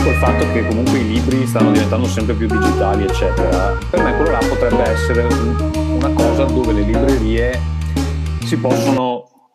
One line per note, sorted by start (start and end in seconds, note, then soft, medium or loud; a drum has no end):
0.00 0.41 D#2 loud
0.00 0.69 D#5 medium
0.26 0.84 F3 medium
0.26 0.84 B3 medium
0.26 0.84 D#4 medium
0.26 0.84 G#4 medium
0.26 ride soft
0.42 0.85 F2 medium
0.42 ride medium
0.71 ride soft
0.86 1.01 G#2 medium
0.86 snare medium
0.86 hi-hat pedal medium
0.86 ride medium
1.01 1.16 F2 medium
1.15 1.30 D#2 medium
1.15 snare soft
1.15 ride soft
1.31 1.74 A#2 medium
1.31 ride medium
1.60 1.74 G#3 medium
1.60 1.74 D4 medium
1.60 1.75 F#4 medium
1.60 ride soft
1.75 2.19 F#2 medium
1.75 snare medium
1.75 hi-hat pedal medium
1.75 ride medium
2.04 snare soft
2.04 ride soft
2.20 3.05 D#2 medium
2.20 ride medium
2.49 3.11 F#4 medium
2.49 ride soft
2.64 snare medium
2.64 hi-hat pedal medium
2.64 ride medium
2.94 ride soft
3.08 3.78 A#1 medium
3.08 3.78 A#4 medium
3.08 ride medium
3.37 3.51 D#3 medium
3.37 3.52 F#3 soft
3.37 3.52 C#4 medium
3.37 3.52 F4 medium
3.37 ride soft
3.52 snare medium
3.52 hi-hat pedal soft
3.52 ride medium
3.82 3.90 A#1 soft
3.82 ride soft
3.96 4.38 G#1 medium
3.96 4.23 G#3 medium
3.96 4.23 B3 medium
3.96 4.23 F#4 medium
3.96 4.28 G#4 medium
3.96 4.24 A#4 medium
3.96 ride soft
4.26 4.44 A#4 medium
4.26 ride soft
4.41 4.83 F#1 medium
4.41 4.89 B4 medium
4.41 snare medium
4.41 hi-hat pedal medium
4.41 ride medium
4.70 4.85 G#3 medium
4.70 4.85 B3 medium
4.70 4.85 F#4 medium
4.70 4.86 A#4 medium
4.70 ride soft
4.86 5.71 D#2 medium
4.86 5.33 A#4 medium
4.86 ride medium
5.15 ride soft
5.30 5.61 G#4 medium
5.30 snare medium
5.30 hi-hat pedal soft
5.30 ride medium
5.59 6.89 D#4 medium
5.59 ride soft
5.74 6.60 D#2 medium
5.74 ride medium
6.03 ride soft
6.18 6.46 D#3 medium
6.18 6.47 F#3 medium
6.18 6.47 C#4 medium
6.18 snare medium
6.18 hi-hat pedal medium
6.18 ride medium
6.23 6.47 F4 medium
6.49 ride soft
6.64 7.49 A#1 medium
6.64 ride medium
6.94 7.07 D#3 medium
6.94 7.07 F#3 medium
6.94 7.08 C#4 medium
6.94 7.08 F4 medium
6.94 ride soft
7.08 snare medium
7.08 hi-hat pedal medium
7.08 ride medium
7.37 ride soft
7.53 8.38 D#2 medium
7.53 ride medium
7.81 ride soft
7.96 snare medium
7.96 hi-hat pedal soft
7.96 ride medium
8.26 ride soft
8.41 8.98 A#2 medium
8.41 ride medium
8.70 8.98 D#3 medium
8.70 8.98 F#3 medium
8.70 8.98 C#4 medium
8.70 8.98 F4 medium
8.70 snare soft
8.70 ride soft
8.86 snare medium
8.86 hi-hat pedal medium
8.86 ride medium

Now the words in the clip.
col fatto che comunque i libri stanno diventando sempre più digitali, eccetera, per me quello là potrebbe essere un, una cosa dove le librerie si possono